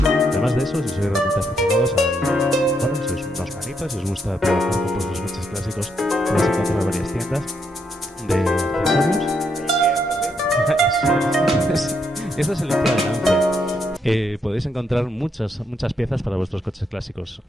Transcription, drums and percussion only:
0.04 shaker
0.20 shaker
0.32 shaker
0.47 shaker
0.60 shaker
0.74 shaker
0.87 shaker
1.02 shaker
1.15 shaker
1.30 shaker
1.42 shaker
1.57 shaker
1.70 shaker
1.85 shaker
1.98 shaker
2.13 shaker
2.25 shaker
2.40 shaker
2.52 shaker
2.67 shaker
2.80 shaker
2.95 shaker
3.07 shaker
3.22 shaker
3.35 shaker
3.50 shaker
3.62 shaker
3.77 shaker
3.90 shaker
4.06 shaker
4.18 shaker
4.45 shaker
4.60 shaker
4.72 shaker
4.88 shaker
5.00 shaker
5.15 shaker
5.28 shaker
5.42 shaker
5.55 shaker
5.71 shaker
5.82 shaker
5.98 shaker
6.10 shaker
6.26 shaker
6.38 shaker
6.53 shaker
6.65 shaker
6.81 shaker
6.92 shaker
7.08 shaker
7.20 shaker
7.35 shaker
7.48 shaker
7.62 shaker
7.75 shaker
7.91 shaker
8.02 shaker
8.18 shaker
8.30 shaker
8.46 shaker
8.58 shaker
8.85 shaker
9.01 shaker
9.13 shaker
9.28 shaker
9.41 shaker
9.55 shaker
9.68 shaker
9.82 shaker
9.96 shaker
10.11 shaker
10.22 shaker
10.38 shaker
10.50 shaker
10.66 shaker
10.78 shaker
10.93 shaker
11.05 shaker
11.21 shaker
11.32 shaker
11.48 cross-stick, shaker
11.60 shaker
11.75 shaker
11.88 shaker
12.03 shaker
12.16 shaker
12.31 shaker
12.42 shaker
12.58 shaker
12.70 shaker
12.86 cross-stick, shaker
12.98 cross-stick, shaker
13.13 shaker
13.25 shaker
13.41 shaker
13.53 shaker
13.68 shaker
13.81 shaker

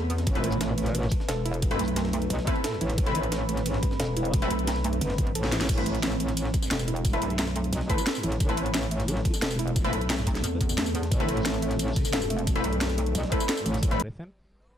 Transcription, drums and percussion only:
0.10 closed hi-hat, ride
0.18 snare, closed hi-hat
0.27 kick, closed hi-hat, ride
0.35 snare, closed hi-hat
0.44 closed hi-hat, ride
0.52 closed hi-hat
0.61 snare, closed hi-hat, ride
0.78 closed hi-hat, ride
0.86 snare, closed hi-hat
0.95 closed hi-hat, ride
1.03 snare
1.12 kick, closed hi-hat, ride
1.20 snare
1.29 snare, closed hi-hat, ride
1.46 closed hi-hat, ride
1.54 closed hi-hat
1.62 kick, closed hi-hat, ride
1.71 snare, closed hi-hat
1.79 closed hi-hat, ride
1.88 closed hi-hat
1.96 snare, closed hi-hat, ride
2.05 snare
2.13 closed hi-hat, ride
2.22 closed hi-hat
2.30 closed hi-hat, ride
2.39 snare
2.47 kick, closed hi-hat, ride
2.56 ride
2.64 snare, closed hi-hat, ride
2.73 snare
2.81 closed hi-hat, ride
2.90 snare, closed hi-hat
2.98 kick, closed hi-hat, ride
3.06 snare, closed hi-hat
3.15 closed hi-hat, ride
3.23 closed hi-hat
3.32 snare, closed hi-hat, ride
3.49 closed hi-hat, ride
3.57 snare, closed hi-hat
3.66 closed hi-hat, ride
3.74 snare
3.83 kick, closed hi-hat, ride
3.91 snare
4.00 snare, closed hi-hat, ride
4.17 closed hi-hat, ride
4.25 closed hi-hat
4.33 kick, closed hi-hat, ride
4.42 snare, closed hi-hat
4.50 closed hi-hat, ride
4.59 closed hi-hat
4.67 snare, closed hi-hat, ride
4.76 snare
4.84 closed hi-hat, ride
4.93 closed hi-hat
5.01 closed hi-hat, ride
5.10 snare
5.18 kick, closed hi-hat, ride
5.27 ride
5.35 closed hi-hat, ride
5.44 snare
5.52 snare, closed hi-hat, ride
5.61 snare, closed hi-hat, ride
5.69 kick, closed hi-hat, ride, tambourine, crash
5.78 snare, closed hi-hat
5.86 closed hi-hat, ride
5.95 closed hi-hat
6.03 snare, closed hi-hat, ride, tambourine
6.12 tambourine
6.20 closed hi-hat, ride
6.28 snare, closed hi-hat
6.37 closed hi-hat, ride, tambourine
6.45 snare
6.54 kick, closed hi-hat, ride, tambourine
6.62 snare, tambourine
6.71 snare, closed hi-hat, ride, tambourine
6.79 tambourine
6.88 closed hi-hat, ride
6.96 closed hi-hat
7.05 kick, closed hi-hat, ride, tambourine
7.13 snare, closed hi-hat
7.22 closed hi-hat, ride
7.30 closed hi-hat
7.39 snare, closed hi-hat, ride, tambourine
7.47 snare, tambourine
7.56 closed hi-hat, ride
7.64 closed hi-hat
7.73 closed hi-hat, ride, tambourine
7.81 snare
7.89 kick, closed hi-hat, ride, tambourine
7.98 ride, tambourine
8.06 snare, closed hi-hat, ride, tambourine
8.15 snare, tambourine
8.23 closed hi-hat, ride, tambourine
8.32 snare, closed hi-hat
8.40 kick, closed hi-hat, ride, tambourine
8.49 snare, closed hi-hat
8.57 closed hi-hat, ride
8.66 closed hi-hat
8.74 snare, closed hi-hat, ride, tambourine
8.83 tambourine
8.91 closed hi-hat, ride
9.00 snare, closed hi-hat
9.08 closed hi-hat, ride, tambourine
9.17 snare
9.25 kick, closed hi-hat, ride, tambourine
9.34 snare, tambourine
9.42 snare, closed hi-hat, ride, tambourine
9.51 tambourine
9.59 closed hi-hat, ride
9.68 closed hi-hat
9.76 kick, closed hi-hat, ride, tambourine
9.84 snare, closed hi-hat
9.93 closed hi-hat, ride
10.01 closed hi-hat
10.10 snare, closed hi-hat, ride, tambourine
10.18 snare, tambourine
10.27 kick, closed hi-hat, ride
10.35 snare, closed hi-hat
10.44 closed hi-hat, ride, tambourine
10.61 kick, closed hi-hat, ride, tambourine
10.69 snare, tambourine
10.78 snare, closed hi-hat, ride, tambourine
10.86 tambourine
10.95 closed hi-hat, ride, tambourine
11.03 snare, closed hi-hat
11.12 kick, closed hi-hat, ride, tambourine
11.20 snare, closed hi-hat
11.29 closed hi-hat, ride
11.37 closed hi-hat
11.45 snare, closed hi-hat, ride, tambourine
11.54 tambourine
11.62 closed hi-hat, ride
11.71 snare, closed hi-hat
11.79 closed hi-hat, ride, tambourine
11.88 snare
11.96 kick, closed hi-hat, ride, tambourine
12.05 snare, tambourine
12.13 snare, closed hi-hat, ride, tambourine
12.22 tambourine
12.30 closed hi-hat, ride
12.39 closed hi-hat
12.47 kick, closed hi-hat, ride, tambourine
12.56 snare, closed hi-hat
12.64 closed hi-hat, ride
12.73 closed hi-hat
12.81 snare, closed hi-hat, ride, tambourine
12.89 snare, tambourine
12.98 closed hi-hat, ride
13.06 closed hi-hat
13.15 closed hi-hat, ride, tambourine
13.23 snare
13.32 kick, closed hi-hat, ride, tambourine
13.40 ride, tambourine
13.49 snare, closed hi-hat, ride, tambourine
13.57 snare, tambourine
13.66 closed hi-hat, ride, tambourine
13.74 snare, closed hi-hat
13.83 kick, closed hi-hat, ride, tambourine
13.91 snare, closed hi-hat

